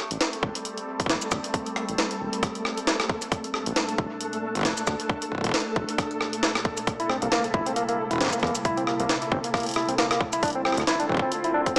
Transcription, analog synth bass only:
0.11 A1
0.43 E1
1.09 E1
1.32 D2
1.89 A1
2.21 E1
3.66 A#1
3.98 F1
4.65 F1
4.87 D2
5.44 A#1
5.76 F1
7.22 C2
7.54 G1
8.21 G1
8.43 E2
9.00 C2
9.32 G1
10.77 D2
11.09 A1

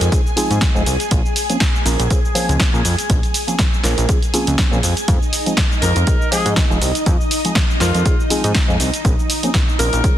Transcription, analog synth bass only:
0.01 F2
0.51 G#2
0.75 F1
0.86 C2
1.11 A#1
1.86 A#1
1.99 A#1
2.49 C#2
2.74 A#2
2.85 F2
3.10 A#1
3.84 A#1
3.98 A#1
4.47 C#2
4.72 A#2
4.83 F2
5.08 F2
5.82 F2
5.96 F2
6.46 G#2
6.70 F1
6.82 C2
7.06 F2
7.81 F2
7.95 F2
8.44 G#2
8.69 F1
8.80 C2
9.05 A#1
9.79 A#1
9.93 A#1

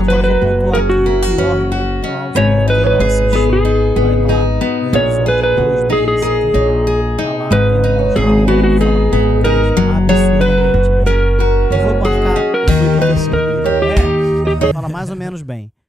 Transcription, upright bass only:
Already playing: F#1
0.42 F#1
1.38 F#1
2.35 G#1
3.00 G#1
3.96 G#1
4.93 A#1
5.58 A#1
6.54 A#1
7.51 G#1
8.16 G#1
9.12 G#1
9.77 F#1
10.74 F#1
11.70 F#1
12.67 D#2
13.16 G2
13.32 D#2
13.97 D#2

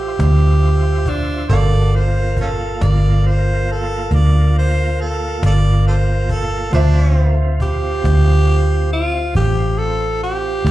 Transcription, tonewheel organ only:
Already playing: F4 C5 E5
1.50 A#3 F#4 A4
1.94 A#3 F4
6.71 C4 F4

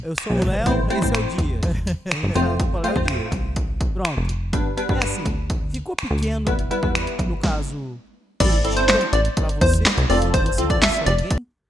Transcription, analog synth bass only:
0.30 B1
0.66 A1
1.02 A2
1.38 E2
2.23 G1
2.35 F1
2.96 F2
3.32 C2
4.17 F1
4.53 G1
4.89 G2
5.25 D2
6.10 D2
6.47 E1
6.83 E2
7.19 B1
8.40 A1
8.65 G1
9.13 A1
9.61 E2
9.98 C2
10.10 F1
10.58 D2
11.06 F1

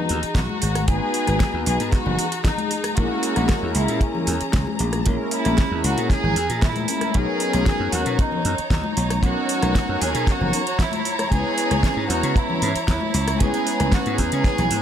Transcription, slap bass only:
0.10 D#2
0.24 muted slap bass stroke
0.35 B1
0.63 G#1
1.28 G#1
1.54 D#2
1.67 B1
1.80 G#2
2.06 F#1
2.98 A#1
3.37 A#1
3.63 E2
3.75 C#2
3.89 A#2
4.28 E2
4.41 muted slap bass stroke
4.54 C#2
4.80 A#1
5.07 A#1
5.46 A#1
5.71 E2
5.84 C#2
5.98 A#2
6.24 G#1
6.36 E2
6.50 A#2
7.15 B1
7.54 B1
7.80 F#2
7.93 D#2
8.06 B2
8.45 F#2
8.59 muted slap bass stroke
8.71 D#2
8.97 B1
9.23 B1
9.63 B1
9.89 F#2
10.02 D#2
10.15 B2
10.41 F#1
11.32 C#2
11.71 C#2
11.97 G#2
12.10 E2
12.23 C#3
12.62 G#2
12.76 muted slap bass stroke
12.88 E2
13.14 C#2
13.41 C#2
13.80 C#2
14.06 G#2
14.18 E2
14.33 C#3
14.59 B1
14.71 G#2

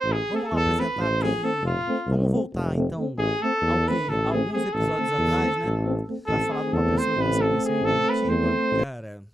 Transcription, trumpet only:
Already playing: C5
0.12 G#4
0.34 G#4 A4
0.45 A4
0.56 A4
0.79 B4
1.01 C5
1.22 G#4
1.44 A4
1.66 F4
3.18 G#4
3.42 A4
3.88 B4
4.09 A4
4.31 G#4
4.53 G#4
4.73 A4
6.26 A4
6.51 G#4
6.74 A4
6.98 C5
7.21 B4
7.41 A4
7.65 G#4
7.85 A4
8.09 B4
8.29 C5

